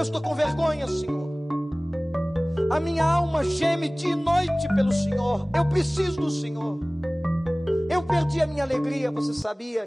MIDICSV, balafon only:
0, 0, Header, 1, 2, 480
1, 0, Start_track
1, 0, Tempo, 424929
1, 508, Time_signature, 12, 3, 24, 8
1, 10643, End_track
2, 0, Start_track
2, 0, Title_t, "Balafon"
2, 0, Program_c, 0, 12
2, 0, Note_on_c, 0, 69, 74
2, 0, Note_on_c, 0, 76, 69
2, 269, Note_off_c, 0, 76, 0
2, 270, Note_off_c, 0, 69, 0
2, 270, Note_on_c, 0, 78, 63
2, 511, Note_on_c, 0, 50, 77
2, 748, Note_off_c, 0, 78, 0
2, 987, Note_on_c, 0, 66, 58
2, 988, Note_off_c, 0, 50, 0
2, 1229, Note_on_c, 0, 62, 69
2, 1687, Note_off_c, 0, 62, 0
2, 1700, Note_on_c, 0, 62, 80
2, 1705, Note_off_c, 0, 66, 0
2, 2183, Note_off_c, 0, 62, 0
2, 2184, Note_on_c, 0, 72, 58
2, 2423, Note_on_c, 0, 52, 83
2, 2663, Note_on_c, 0, 71, 65
2, 2902, Note_off_c, 0, 52, 0
2, 2903, Note_off_c, 0, 72, 0
2, 2904, Note_on_c, 0, 67, 67
2, 2906, Note_on_c, 0, 69, 57
2, 3382, Note_off_c, 0, 71, 0
2, 3383, Note_off_c, 0, 67, 0
2, 3386, Note_on_c, 0, 50, 76
2, 3624, Note_off_c, 0, 69, 0
2, 3862, Note_on_c, 0, 66, 59
2, 3864, Note_off_c, 0, 50, 0
2, 4101, Note_on_c, 0, 62, 72
2, 4565, Note_off_c, 0, 62, 0
2, 4578, Note_on_c, 0, 62, 79
2, 4582, Note_off_c, 0, 66, 0
2, 5061, Note_off_c, 0, 62, 0
2, 5061, Note_on_c, 0, 76, 70
2, 5306, Note_on_c, 0, 55, 85
2, 5544, Note_on_c, 0, 74, 67
2, 5781, Note_on_c, 0, 72, 58
2, 5782, Note_off_c, 0, 76, 0
2, 5783, Note_on_c, 0, 71, 66
2, 5784, Note_off_c, 0, 55, 0
2, 6259, Note_on_c, 0, 50, 84
2, 6263, Note_off_c, 0, 71, 0
2, 6264, Note_off_c, 0, 74, 0
2, 6502, Note_off_c, 0, 72, 0
2, 6742, Note_off_c, 0, 50, 0
2, 6745, Note_on_c, 0, 66, 60
2, 6978, Note_on_c, 0, 62, 75
2, 7449, Note_off_c, 0, 62, 0
2, 7465, Note_off_c, 0, 66, 0
2, 7466, Note_on_c, 0, 62, 77
2, 7705, Note_off_c, 0, 62, 0
2, 7947, Note_on_c, 0, 72, 63
2, 8185, Note_on_c, 0, 52, 77
2, 8432, Note_on_c, 0, 71, 67
2, 8665, Note_on_c, 0, 69, 58
2, 8666, Note_off_c, 0, 52, 0
2, 8667, Note_off_c, 0, 72, 0
2, 8667, Note_on_c, 0, 67, 69
2, 9145, Note_on_c, 0, 50, 90
2, 9148, Note_off_c, 0, 67, 0
2, 9150, Note_off_c, 0, 71, 0
2, 9387, Note_off_c, 0, 69, 0
2, 9627, Note_off_c, 0, 50, 0
2, 9876, Note_on_c, 0, 62, 83
2, 10340, Note_off_c, 0, 62, 0
2, 10355, Note_on_c, 0, 62, 77
2, 10593, Note_off_c, 0, 62, 0
2, 10643, End_track
0, 0, End_of_file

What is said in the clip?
estou com vergonha, Senhor. A minha alma geme dia e noite pelo Senhor. Eu preciso do Senhor. Eu perdi a minha alegria. Você sabia